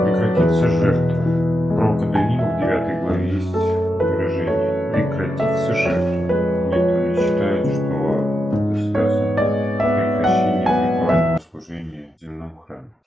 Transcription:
0.00 0.34 F#2 medium
0.00 0.40 D3 medium
0.00 0.40 F#3 medium
0.00 0.35 A4 medium
0.00 0.37 B4 medium
0.00 0.39 C#5 medium
0.00 0.40 D5 medium
0.37 3.04 E2 medium
0.37 2.13 E4 soft
0.37 2.13 G#4 soft
0.37 2.12 B4 medium
0.81 2.58 B2 soft
1.26 2.61 E3 medium
1.70 3.04 G#3 medium
2.15 2.37 G#5 medium
2.39 2.60 E5 medium
2.62 3.07 E3 soft
2.62 3.05 D5 medium
3.09 5.82 F#2 soft
3.54 4.48 A3 soft
3.54 4.03 A4 medium
4.00 5.82 E3 soft
4.00 4.49 B4 medium
4.47 5.40 A3 soft
4.47 4.96 C#5 medium
4.94 5.83 C#3 soft
4.94 5.42 D5 medium
5.40 5.85 A3 soft
5.40 5.82 E5 medium
5.85 8.47 F2 medium
5.85 6.31 C#5 medium
6.29 7.18 G#3 soft
6.29 6.75 B4 medium
6.72 8.47 F3 medium
6.72 7.14 C#5 medium
7.17 8.06 G#3 medium
7.17 8.13 B4 medium
7.64 8.49 C#3 soft
8.08 8.50 G#3 medium
8.52 11.10 G#2 medium
8.95 9.82 B3 soft
8.95 9.40 C#5 medium
9.37 11.09 G#3 medium
9.37 9.83 D5 medium
9.80 10.68 B3 medium
9.80 10.26 E5 medium
10.24 11.10 F#3 soft
10.24 10.65 F#5 medium
10.66 11.12 B3 medium
10.66 11.12 G#5 medium
11.09 11.38 E2 medium
11.09 11.38 E5 medium

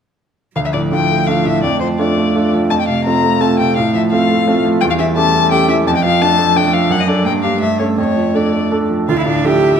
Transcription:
0.56 1.60 D2 soft
0.56 1.65 F3 soft
0.56 0.60 F5 medium
0.65 0.69 E5 soft
0.73 1.02 A2 soft
0.73 0.80 D5 soft
0.91 1.08 A3 soft
0.91 1.08 D4 soft
0.91 1.08 F4 soft
0.91 1.29 G5 medium
1.09 1.26 A3 soft
1.27 1.43 A3 soft
1.27 1.44 D4 soft
1.27 1.44 F4 soft
1.27 1.47 F5 medium
1.45 1.63 A2 soft
1.45 1.62 E5 medium
1.63 2.67 F2 soft
1.63 3.77 A3 soft
1.63 1.79 D5 soft
1.80 2.10 F3 soft
1.80 1.87 C5 medium
1.99 2.15 A3 soft
1.99 2.15 D4 soft
1.99 2.15 F4 soft
1.99 2.51 D5 soft
2.17 2.33 A3 soft
2.35 2.51 A3 soft
2.35 2.51 D4 soft
2.35 2.51 F4 soft
2.53 2.71 F3 soft
2.70 3.73 F2 soft
2.70 2.74 A5 medium
2.80 2.87 G5 soft
2.88 3.17 C3 soft
2.88 3.04 F5 medium
3.05 3.22 A3 soft
3.05 3.22 C4 soft
3.05 3.23 F4 soft
3.05 3.42 A#5 medium
3.23 3.39 A3 soft
3.41 3.57 A3 soft
3.41 3.57 C4 soft
3.41 3.57 F4 soft
3.41 3.58 A5 medium
3.59 3.77 C3 soft
3.59 3.76 G5 medium
3.76 4.78 A2 soft
3.76 4.84 A3 soft
3.76 3.94 F5 medium
3.94 4.22 F3 soft
3.94 4.01 E5 medium
4.11 4.28 A3 soft
4.11 4.28 C4 soft
4.11 4.28 F4 soft
4.11 4.63 F5 medium
4.29 4.46 A3 soft
4.47 4.63 A3 soft
4.47 4.63 C4 soft
4.47 4.63 F4 soft
4.65 4.82 F3 soft
4.81 5.84 E2 medium
4.81 5.86 G3 medium
4.81 4.85 G5 medium
4.90 4.94 F5 medium
4.99 5.27 E3 soft
4.99 5.06 E5 medium
5.16 5.32 A3 soft
5.16 5.32 C#4 soft
5.16 5.33 G4 soft
5.16 5.51 A5 medium
5.34 5.50 A3 soft
5.51 5.67 A3 soft
5.51 5.67 C#4 soft
5.51 5.67 G4 soft
5.51 5.69 G5 medium
5.69 5.86 E3 soft
5.69 5.76 E5 medium
5.87 6.87 F2 medium
5.87 6.91 F3 medium
5.87 5.91 A5 medium
5.96 6.04 G5 medium
6.04 6.32 F3 soft
6.04 6.23 F5 medium
6.21 6.36 A3 soft
6.21 6.37 D4 soft
6.21 6.37 A4 soft
6.21 6.58 A5 medium
6.38 6.54 A3 soft
6.56 6.71 A3 soft
6.56 6.71 D4 soft
6.56 6.72 A4 soft
6.56 6.75 G5 medium
6.73 6.90 F3 soft
6.73 6.93 F5 medium
6.89 7.24 F#2 medium
6.89 7.27 F#3 soft
6.89 7.02 F#5 medium
7.00 7.10 D#5 medium
7.07 7.23 D4 soft
7.07 7.24 A4 soft
7.07 7.25 D5 medium
7.25 7.60 G2 soft
7.25 7.61 A#3 soft
7.25 7.33 G5 medium
7.43 7.59 D4 soft
7.43 7.60 G4 soft
7.43 7.60 F5 medium
7.60 7.97 G2 soft
7.60 8.88 A3 soft
7.60 7.78 E5 medium
7.79 7.96 C#4 soft
7.79 7.96 A4 soft
7.79 7.86 C#5 soft
7.98 9.05 F2 soft
7.98 8.37 C#5 medium
8.16 8.46 F3 soft
8.34 8.51 A3 soft
8.34 8.51 D4 soft
8.34 8.52 A4 soft
8.34 8.72 D5 soft
8.53 8.70 A3 soft
8.71 8.88 A3 soft
8.71 8.88 D4 soft
8.71 8.89 A4 soft
8.90 9.08 F3 soft
9.08 9.80 D2 soft
9.08 9.17 F4 medium
9.08 9.46 F5 soft
9.18 9.27 E4 medium
9.26 9.55 A2 soft
9.26 9.47 D4 medium
9.43 9.60 F3 soft
9.43 9.60 D4 soft
9.43 9.80 G4 medium
9.43 9.60 A4 soft
9.43 9.80 E5 soft
9.62 9.77 F3 soft

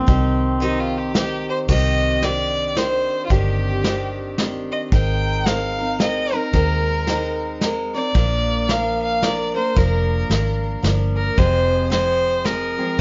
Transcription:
0.00 1.12 C4 medium
0.07 1.47 C2 loud
0.07 0.61 C3 medium
0.07 0.59 D#3 medium
0.07 0.60 C4 loud
0.07 0.61 D#4 medium
0.07 0.62 G4 medium
0.07 kick loud
0.07 closed hi-hat medium
0.60 1.13 D#3 medium
0.60 1.14 C4 medium
0.60 0.81 D#4 medium
0.60 1.15 D#4 medium
0.60 1.16 G4 medium
0.60 closed hi-hat medium
0.80 0.99 F4 medium
0.98 1.15 G4 medium
1.14 1.67 D#3 medium
1.14 1.68 C4 medium
1.14 1.70 D#4 medium
1.14 1.47 G4 loud
1.14 1.69 G4 medium
1.14 snare medium
1.14 closed hi-hat medium
1.50 1.59 C5 loud
1.68 3.09 C2 medium
1.68 2.22 C3 medium
1.68 2.21 D#3 medium
1.68 2.23 C4 medium
1.68 2.23 G4 medium
1.68 2.25 D#5 loud
1.68 kick loud
1.68 crash medium
2.22 2.74 D#3 medium
2.22 2.76 C4 medium
2.22 2.76 D4 medium
2.22 2.77 G4 medium
2.22 2.79 D5 loud
2.22 snare medium
2.22 closed hi-hat medium
2.76 3.29 D#3 medium
2.76 3.30 C4 medium
2.76 3.30 D4 medium
2.76 3.30 G4 medium
2.76 3.25 C5 medium
2.76 snare medium
2.76 closed hi-hat medium
3.25 3.32 F4 medium
3.30 4.70 G1 medium
3.30 3.84 C3 medium
3.30 3.83 D#3 medium
3.30 3.84 C4 medium
3.30 3.85 D4 medium
3.30 4.38 G4 medium
3.30 3.85 G4 medium
3.30 kick loud
3.30 closed hi-hat medium
3.84 4.37 D#3 medium
3.84 4.39 C4 medium
3.84 4.38 D4 medium
3.84 4.39 G4 medium
3.84 snare medium
3.84 closed hi-hat medium
4.38 4.92 D#3 medium
4.38 4.92 C4 medium
4.38 4.93 D4 medium
4.38 4.93 G4 medium
4.38 snare medium
4.38 closed hi-hat medium
4.72 4.81 D#5 medium
4.92 6.32 G#1 loud
4.92 5.44 G#3 medium
4.92 5.46 C4 medium
4.92 5.46 D#4 medium
4.92 5.48 A#4 medium
4.92 5.48 G5 loud
4.92 kick loud
4.92 closed hi-hat medium
5.45 5.79 G#3 medium
5.45 5.79 C4 medium
5.45 5.79 D#4 medium
5.45 5.78 A#4 medium
5.45 6.00 F5 loud
5.45 snare medium
5.45 closed hi-hat medium
5.79 5.98 C4 soft
5.79 5.99 D#4 medium
5.79 6.00 A#4 soft
5.99 6.32 G#3 medium
5.99 6.33 C4 medium
5.99 6.33 D#4 medium
5.99 6.31 A#4 medium
5.99 6.36 D#5 medium
5.99 snare medium
5.99 closed hi-hat medium
6.32 6.53 C4 soft
6.32 6.53 D#4 soft
6.32 6.53 A#4 medium
6.32 7.62 A#4 loud
6.53 7.93 D#2 medium
6.53 7.06 G#3 medium
6.53 7.07 C4 medium
6.53 7.08 D#4 medium
6.53 7.09 A#4 medium
6.53 kick medium
6.53 closed hi-hat medium
7.07 7.60 G#3 medium
7.07 7.61 C4 medium
7.07 7.62 D#4 medium
7.07 7.63 A#4 medium
7.07 snare medium
7.07 closed hi-hat medium
7.61 7.94 G#3 medium
7.61 7.94 C4 medium
7.61 7.95 D#4 medium
7.61 7.93 A#4 medium
7.61 snare medium
7.61 closed hi-hat medium
7.94 8.15 C4 soft
7.94 8.16 D#4 soft
7.94 8.15 A#4 soft
7.94 8.71 D5 loud
8.15 9.55 A#1 medium
8.15 8.69 A#2 medium
8.15 8.67 F3 medium
8.15 8.68 A#3 medium
8.15 8.69 D4 medium
8.15 8.69 A#4 medium
8.15 kick loud
8.15 closed hi-hat medium
8.68 9.22 F3 medium
8.68 9.22 A#3 medium
8.68 9.23 D4 medium
8.68 9.23 A#4 medium
8.68 9.02 F5 loud
8.68 snare medium
8.68 closed hi-hat medium
9.02 9.25 F5 loud
9.22 9.55 F3 medium
9.22 9.56 A#3 medium
9.22 9.55 D4 medium
9.22 9.53 A#4 medium
9.22 9.55 D5 loud
9.22 snare medium
9.22 closed hi-hat medium
9.54 9.75 A#3 soft
9.54 9.76 D4 soft
9.54 9.76 A#4 soft
9.54 9.79 C5 medium
9.76 10.23 F1 medium
9.76 10.30 A#2 medium
9.76 10.29 F3 medium
9.76 10.29 A#3 medium
9.76 10.30 D4 medium
9.76 10.31 A#4 medium
9.76 10.84 A#4 medium
9.76 kick loud
9.76 closed hi-hat medium
10.30 10.76 G#1 medium
10.30 10.82 F3 medium
10.30 10.82 A#3 medium
10.30 10.84 D4 medium
10.30 10.84 A#4 medium
10.30 snare medium
10.30 closed hi-hat medium
10.83 11.29 G1 medium
10.83 11.37 F3 medium
10.83 11.37 A#3 medium
10.83 11.38 D4 medium
10.83 11.38 A#4 medium
10.83 snare medium
10.83 closed hi-hat medium
11.17 11.39 A#4 medium
11.37 12.77 F1 medium
11.37 11.91 F2 medium
11.37 11.91 C3 medium
11.37 11.89 F3 medium
11.37 11.90 G#3 medium
11.37 11.92 C4 medium
11.37 11.92 G#4 medium
11.37 11.92 C5 loud
11.37 kick loud
11.37 closed hi-hat medium
11.90 12.43 F3 medium
11.90 12.44 G#3 medium
11.90 12.46 C4 medium
11.90 12.46 G#4 medium
11.90 12.47 C5 loud
11.90 snare medium
11.90 closed hi-hat medium
12.44 12.78 F3 medium
12.44 12.78 G#3 medium
12.44 12.77 C4 medium
12.44 12.76 G#4 medium
12.44 13.01 A#4 loud
12.44 snare medium
12.44 closed hi-hat medium
12.78 12.98 F3 soft
12.78 12.98 G#3 soft
12.78 12.99 C4 soft
12.78 12.99 G#4 soft

